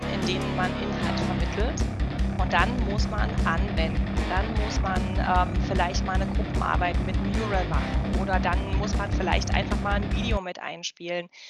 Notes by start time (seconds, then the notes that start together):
Already playing: C#1 C#2
0.02 ride
0.22 snare, ride
0.41 ride
0.62 snare
0.99 C1 C2, snare
1.22 snare
1.39 C1 C2 G2 C3, kick, open hi-hat
1.60 C1 C2 G2, kick
1.70 C2 G2
1.79 C1 C2 G2, kick, snare, open hi-hat
1.99 C1 C2 G2, kick
2.11 C2 G2
2.19 C1 C2 G2, kick, open hi-hat
2.39 C1 C2 G2, kick
2.50 C2 G2
2.59 C1 C2 G2, kick, snare, open hi-hat
2.79 C2 G2, kick
2.90 C2 G2
2.98 C1 C2 G2, kick, open hi-hat
3.18 C1 C2 G2, kick
3.29 C2 G2
3.38 C1 C2 G2, kick, snare, open hi-hat
3.57 C1 C2 G2, kick
3.68 C2 G2
3.77 F1 C2 G2, kick, open hi-hat
3.95 C1 C2 G2, kick
4.06 C2 G2
4.16 G#1 G#2 D#3 G#3, kick, snare, open hi-hat
4.36 C#1 C#2 G#2 C#3, kick
4.47 C#2 G#2
4.55 C1 C2 G2 C3, kick, open hi-hat
4.75 C1 C2 G2, kick
4.86 C2 G2
4.95 C1 C2 G2, kick, snare, open hi-hat
5.15 C1 C2 G2, kick
5.25 C2 G2
5.34 C1 C2 G2, kick, open hi-hat
5.54 C1 C2 G2, kick
5.64 C2 G2
5.75 C1 C2 G2, kick, snare, open hi-hat
5.94 C2 G2, kick
6.05 C2 G2
6.15 C1 C2 G2, kick, open hi-hat
6.35 C1 C2 G2, kick
6.44 C2 G2
6.54 C1 C2 G2, kick, snare, open hi-hat
6.74 C1 C2 G2, kick
6.85 C2 G2
6.94 F1 C2 G2, kick, open hi-hat
7.14 A1 C2 G2, kick
7.24 C2 G2
7.33 A#1 A#2 F3 A#3, kick, snare, open hi-hat
7.54 G#1 G#2 D#3 G#3, kick
7.64 G#2 D#3
7.74 C1 C2 G2 C3, kick, open hi-hat
7.94 C1 C2 G2, kick
8.05 C2 G2
8.13 C1 C2 G2, kick, snare, open hi-hat
8.33 C1 C2 G2, kick
8.43 C2 G2
8.53 C1 C2 G2, kick, open hi-hat
8.73 C1 C2 G2, kick
8.83 C2 G2
8.93 C1 C2 G2, kick, snare, open hi-hat
9.12 C2 G2, kick
9.21 C2 G2
9.31 C1 C2 G2, kick, open hi-hat
9.51 C1 C2 G2, kick
9.62 C2 G2
9.70 C1 C2 G2, kick, snare, open hi-hat
9.90 C1 C2 G2, kick
10.02 C2 G2
10.11 F1 C2 G2, kick, open hi-hat
10.31 C1 C2 G2, kick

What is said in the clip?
in denen man Inhalt vermittelt. Und dann muss man anwenden. Dann muss man ähm, vielleicht mal eine Gruppenarbeit mit Mural machen oder dann muss man vielleicht einfach mal ein Video mit einspielen.